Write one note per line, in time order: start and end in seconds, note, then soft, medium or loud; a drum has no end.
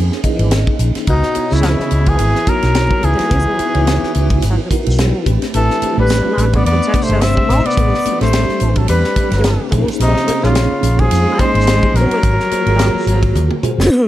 0.00 0.22 F3 medium
0.00 0.20 A#3 medium
0.00 0.19 C#4 medium
0.00 0.19 D#4 medium
0.00 0.20 G#4 medium
0.00 0.21 G#4 loud
0.00 0.19 A#4 medium
0.12 snare soft
0.24 1.08 A#3 medium
0.24 1.08 C#4 medium
0.24 1.08 D#4 medium
0.24 1.08 G#4 medium
0.24 1.08 D#5 medium
0.24 muted fretless electric bass stroke soft
0.24 kick medium
0.24 hi-hat pedal medium
0.24 ride medium
0.39 0.64 G#1 medium
0.39 ride medium
0.51 snare medium
0.51 hi-hat pedal medium
0.51 ride medium
0.67 kick medium
0.79 0.93 A#1 medium
0.79 hi-hat pedal medium
0.79 ride soft
0.95 snare soft
0.95 ride medium
1.07 1.21 C#2 medium
1.07 1.53 B2 medium
1.07 1.55 D#4 medium
1.07 kick loud
1.07 hi-hat pedal medium
1.07 ride medium
1.23 snare soft
1.35 1.50 B3 medium
1.35 1.50 D#4 medium
1.35 1.50 E4 medium
1.35 1.50 F#4 medium
1.35 1.50 C#5 medium
1.35 muted fretless electric bass stroke soft
1.35 hi-hat pedal medium
1.35 ride medium
1.51 1.76 C#2 medium
1.51 2.09 C#3 medium
1.51 2.42 B3 medium
1.51 2.43 E4 medium
1.51 2.10 E4 medium
1.51 2.43 F#4 medium
1.51 2.42 D#5 medium
1.51 2.43 E5 medium
1.51 snare soft
1.63 snare medium
1.63 hi-hat pedal medium
1.63 ride medium
1.79 muted fretless electric bass stroke soft
1.79 snare soft
1.91 2.16 C#2 medium
1.91 hi-hat pedal medium
1.91 ride medium
2.06 2.50 E3 medium
2.06 2.50 G#4 medium
2.06 kick medium
2.06 ride medium
2.19 2.33 G#1 medium
2.19 hi-hat pedal medium
2.19 ride medium
2.35 snare soft
2.47 3.06 F#3 medium
2.47 3.54 B3 medium
2.47 3.54 D#4 medium
2.47 3.53 E4 medium
2.47 3.54 F#4 medium
2.47 3.06 A#4 loud
2.47 3.54 C#5 medium
2.47 muted fretless electric bass stroke soft
2.47 kick medium
2.47 hi-hat pedal medium
2.47 ride medium
2.63 2.88 B1 medium
2.63 snare soft
2.63 ride medium
2.75 snare medium
2.75 hi-hat pedal medium
2.75 ride medium
2.91 kick medium
3.03 3.17 C#2 medium
3.03 4.71 E3 medium
3.03 4.71 G#4 medium
3.03 hi-hat pedal medium
3.03 ride medium
3.19 muted fretless electric bass stroke soft
3.19 snare soft
3.19 ride medium
3.31 3.45 C#2 medium
3.31 kick loud
3.31 hi-hat pedal medium
3.31 ride medium
3.59 3.73 B3 medium
3.59 3.73 D#4 medium
3.59 3.73 E4 medium
3.59 3.73 F#4 medium
3.59 3.74 B4 medium
3.59 muted fretless electric bass stroke soft
3.59 hi-hat pedal medium
3.59 ride medium
3.74 3.99 C#2 medium
3.74 4.66 B3 medium
3.74 4.66 D#4 medium
3.74 4.66 E4 medium
3.74 4.66 F#4 medium
3.74 4.66 C#5 medium
3.74 ride soft
3.87 snare loud
3.87 hi-hat pedal medium
3.87 ride medium
4.03 muted fretless electric bass stroke soft
4.03 snare soft
4.15 4.39 C#2 medium
4.15 hi-hat pedal medium
4.15 ride medium
4.30 kick medium
4.30 ride medium
4.42 4.56 G#1 medium
4.42 hi-hat pedal medium
4.42 ride medium
4.71 5.26 B3 medium
4.71 5.26 D#4 medium
4.71 5.26 E4 medium
4.71 5.26 F#4 medium
4.71 5.26 A#4 medium
4.71 muted fretless electric bass stroke soft
4.71 kick medium
4.71 hi-hat pedal medium
4.71 ride medium
4.86 5.11 B1 medium
4.86 ride medium
4.98 snare medium
4.98 hi-hat pedal medium
4.98 ride medium
5.26 5.40 A1 loud
5.26 5.79 A3 medium
5.26 5.79 C4 medium
5.26 5.79 D4 medium
5.26 5.79 G4 medium
5.26 5.79 B4 medium
5.26 kick medium
5.26 hi-hat pedal medium
5.26 ride medium
5.42 snare soft
5.42 ride medium
5.54 5.68 A1 medium
5.54 5.95 E3 medium
5.54 5.95 A4 medium
5.54 hi-hat pedal medium
5.54 ride medium
5.70 snare soft
5.82 5.97 A3 medium
5.82 5.97 C4 medium
5.82 5.97 D4 medium
5.82 5.97 G4 medium
5.82 5.97 C5 medium
5.82 muted fretless electric bass stroke soft
5.82 hi-hat pedal medium
5.82 ride medium
5.97 6.22 A1 medium
5.97 6.57 G3 medium
5.97 6.89 A3 medium
5.97 6.89 C4 medium
5.97 6.89 D4 medium
5.97 6.89 G4 medium
5.97 6.89 B4 medium
5.97 6.57 B4 medium
6.10 snare medium
6.10 hi-hat pedal medium
6.10 ride medium
6.25 muted fretless electric bass stroke soft
6.37 6.62 A1 medium
6.37 hi-hat pedal medium
6.37 ride medium
6.53 6.66 B3 medium
6.53 6.65 D5 medium
6.53 kick medium
6.53 ride medium
6.65 6.79 E2 medium
6.65 7.06 B3 medium
6.65 7.04 D5 medium
6.65 hi-hat pedal medium
6.65 ride medium
6.94 8.00 C3 medium
6.94 8.00 A3 medium
6.94 8.00 D4 medium
6.94 8.00 G4 medium
6.94 8.00 B4 medium
6.94 muted fretless electric bass stroke soft
6.94 kick medium
6.94 hi-hat pedal medium
6.94 ride medium
7.03 7.25 A3 medium
7.03 7.22 C5 medium
7.09 7.33 G1 medium
7.09 ride medium
7.21 7.68 C4 medium
7.21 7.67 E5 medium
7.21 snare medium
7.21 hi-hat pedal medium
7.21 ride medium
7.37 kick medium
7.50 7.63 A1 medium
7.50 snare soft
7.50 hi-hat pedal medium
7.50 ride medium
7.65 8.21 B3 medium
7.65 8.21 D5 medium
7.65 muted fretless electric bass stroke soft
7.65 ride medium
7.77 7.91 A1 medium
7.77 kick loud
7.77 hi-hat pedal medium
7.77 ride medium
7.94 snare soft
8.05 8.20 A3 medium
8.05 8.20 C4 medium
8.05 8.20 D4 medium
8.05 8.20 G4 medium
8.05 8.20 B4 medium
8.05 muted fretless electric bass stroke soft
8.05 hi-hat pedal medium
8.05 ride medium
8.21 8.45 A1 medium
8.21 9.12 A3 medium
8.21 8.79 A3 medium
8.21 9.12 C4 medium
8.21 9.12 D4 medium
8.21 9.12 G4 medium
8.21 9.12 C5 medium
8.21 8.79 C5 medium
8.21 snare soft
8.21 ride soft
8.33 snare loud
8.33 hi-hat pedal medium
8.33 ride medium
8.49 snare soft
8.60 8.85 A1 medium
8.60 hi-hat pedal medium
8.60 ride medium
8.76 8.89 F#3 medium
8.76 8.89 A4 medium
8.76 kick medium
8.76 ride medium
8.88 9.02 E2 medium
8.88 9.69 G3 medium
8.88 9.69 B4 medium
8.88 hi-hat pedal medium
8.88 ride medium
9.04 snare soft
9.16 9.72 A3 medium
9.16 9.73 C4 medium
9.16 9.72 D4 medium
9.16 9.73 G4 medium
9.16 9.73 B4 medium
9.16 muted fretless electric bass stroke soft
9.16 kick medium
9.16 hi-hat pedal medium
9.16 ride medium
9.32 9.56 G1 medium
9.32 snare soft
9.32 ride medium
9.44 snare loud
9.44 hi-hat pedal medium
9.44 ride medium
9.72 9.86 A#1 loud
9.72 10.25 A#3 medium
9.72 10.25 C#4 medium
9.72 10.26 D#4 medium
9.72 10.26 G#4 medium
9.72 10.26 C5 medium
9.72 kick loud
9.72 hi-hat pedal medium
9.72 ride medium
9.88 muted fretless electric bass stroke soft
9.88 ride medium
9.99 10.14 A#1 medium
9.99 10.47 C3 medium
9.99 10.45 D#4 loud
9.99 hi-hat pedal medium
9.99 ride medium
10.16 snare soft
10.27 10.43 A#3 medium
10.27 10.43 C#4 medium
10.27 10.42 D#4 medium
10.27 10.43 G#4 medium
10.27 10.43 C5 medium
10.27 muted fretless electric bass stroke soft
10.27 hi-hat pedal medium
10.27 ride medium
10.44 10.68 A#1 medium
10.44 11.03 C#3 medium
10.44 11.35 A#3 medium
10.44 11.35 C#4 medium
10.44 11.35 D#4 medium
10.44 11.01 F4 medium
10.44 11.35 G#4 medium
10.44 11.35 C#5 medium
10.44 snare soft
10.55 snare loud
10.55 hi-hat pedal medium
10.55 ride medium
10.83 11.08 A#1 medium
10.83 hi-hat pedal medium
10.83 ride medium
10.99 11.43 F3 medium
10.99 11.41 G#4 medium
10.99 kick medium
10.99 ride medium
11.11 11.25 F2 medium
11.11 hi-hat pedal medium
11.11 ride medium
11.39 11.99 G#3 medium
11.39 12.23 A#3 medium
11.39 12.23 C#4 medium
11.39 12.23 D#4 medium
11.39 12.23 G#4 medium
11.39 11.97 C5 medium
11.39 12.23 C5 medium
11.39 muted fretless electric bass stroke soft
11.39 kick medium
11.39 hi-hat pedal medium
11.39 ride medium
11.54 11.79 G#1 medium
11.54 ride medium
11.67 snare loud
11.67 hi-hat pedal medium
11.67 ride medium
11.83 kick medium
11.94 12.08 A#1 medium
11.94 13.63 F#3 medium
11.94 13.63 A#4 medium
11.94 snare soft
11.94 hi-hat pedal medium
11.94 ride soft
12.11 muted fretless electric bass stroke soft
12.11 ride medium
12.23 12.37 G#1 medium
12.23 kick medium
12.23 hi-hat pedal medium
12.23 ride medium
12.40 snare soft
12.51 12.66 A#3 medium
12.51 12.66 F4 medium
12.51 12.66 F#4 medium
12.51 12.66 G#4 medium
12.51 12.66 C5 medium
12.51 muted fretless electric bass stroke soft
12.51 hi-hat pedal medium
12.51 ride medium
12.66 12.91 G#1 medium
12.66 13.58 A#3 medium
12.66 13.59 F4 medium
12.66 13.59 F#4 medium
12.66 13.59 G#4 medium
12.66 13.59 A#4 medium
12.66 ride soft
12.79 snare loud
12.79 hi-hat pedal medium
12.79 ride medium
12.95 muted fretless electric bass stroke soft
13.06 13.31 G#1 medium
13.06 hi-hat pedal medium
13.06 ride medium
13.23 kick medium
13.23 ride medium
13.35 13.49 D#2 medium
13.35 hi-hat pedal medium
13.35 high tom medium
13.51 high tom medium
13.63 13.90 A#3 medium
13.63 13.90 F4 medium
13.63 13.90 F#4 medium
13.63 13.90 G#4 medium
13.63 13.90 C5 medium
13.63 muted fretless electric bass stroke soft
13.63 hi-hat pedal medium
13.63 mid tom medium
13.78 13.90 F#1 medium
13.78 snare medium